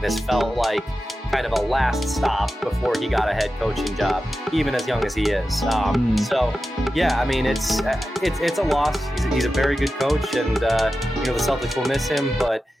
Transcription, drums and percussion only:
0.18 open hi-hat loud
0.41 cross-stick loud
0.64 open hi-hat loud
0.78 cross-stick medium
1.10 open hi-hat loud
1.33 cross-stick loud
1.56 cross-stick medium
1.56 open hi-hat loud
2.02 open hi-hat loud
2.25 cross-stick loud
2.48 open hi-hat loud
2.62 cross-stick medium
2.85 cross-stick medium
2.95 open hi-hat loud
3.18 cross-stick loud
3.41 open hi-hat loud
3.87 open hi-hat loud
4.10 cross-stick loud
4.33 open hi-hat loud
4.47 cross-stick medium
4.79 open hi-hat loud
5.02 cross-stick loud
5.25 cross-stick medium
5.25 open hi-hat loud
5.71 open hi-hat loud
5.94 cross-stick loud
6.18 open hi-hat loud
6.31 cross-stick medium
6.54 cross-stick soft
6.64 open hi-hat loud
6.87 cross-stick loud
7.10 open hi-hat loud
7.33 closed hi-hat medium
7.56 open hi-hat loud
7.70 closed hi-hat medium
7.79 cross-stick loud
7.93 closed hi-hat soft
8.02 open hi-hat loud
8.16 cross-stick medium
8.16 closed hi-hat medium
8.25 closed hi-hat medium
8.48 open hi-hat loud
8.71 cross-stick loud
8.71 closed hi-hat medium
8.85 closed hi-hat medium
8.94 cross-stick medium
8.94 open hi-hat loud
9.17 closed hi-hat medium
9.41 open hi-hat loud
9.54 closed hi-hat medium
9.64 cross-stick loud
9.78 closed hi-hat soft
9.87 open hi-hat loud
10.01 cross-stick medium
10.01 closed hi-hat medium
10.10 closed hi-hat medium
10.24 cross-stick medium
10.33 open hi-hat loud
10.56 cross-stick loud
10.56 closed hi-hat medium
10.70 closed hi-hat medium
10.79 open hi-hat loud
10.93 closed hi-hat soft
11.02 closed hi-hat medium
11.25 open hi-hat loud
11.39 closed hi-hat medium
11.48 cross-stick loud
11.62 closed hi-hat soft
11.71 open hi-hat loud
11.85 cross-stick medium
11.85 closed hi-hat medium
11.94 closed hi-hat medium
12.17 open hi-hat loud
12.40 cross-stick loud
12.40 closed hi-hat medium

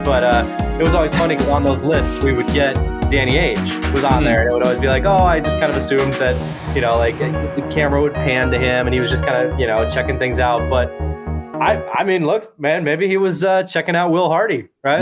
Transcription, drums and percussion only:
0.05 closed hi-hat medium
0.32 snare loud
0.32 closed hi-hat medium
0.59 kick loud
0.59 closed hi-hat medium
0.86 kick loud
0.86 closed hi-hat medium
1.13 closed hi-hat medium
1.40 snare loud
1.40 closed hi-hat medium
1.53 mid tom loud
1.53 mid tom medium
1.67 closed hi-hat medium
1.94 kick loud
1.94 closed hi-hat medium
2.21 closed hi-hat medium
2.48 snare loud
2.48 closed hi-hat medium
2.75 kick medium
2.75 closed hi-hat medium
2.75 mid tom medium
3.02 kick loud
3.02 closed hi-hat medium
3.16 mid tom medium
3.29 kick medium
3.29 closed hi-hat medium
3.56 clap medium
3.56 closed hi-hat medium
3.70 clap medium
3.83 clap loud
3.83 closed hi-hat medium
3.97 clap medium
4.11 kick loud
4.38 mid tom medium
4.64 snare loud
4.92 kick medium
5.19 kick loud
5.73 clap medium
6.00 clap medium
6.13 clap medium

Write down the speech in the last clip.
But uh, it was always funny because on those lists, we would get Danny Ainge was on mm. there. And it would always be like, oh, I just kind of assumed that, you know, like uh, the camera would pan to him and he was just kind of, you know, checking things out. But I, I mean, look, man, maybe he was uh, checking out Will Hardy, right?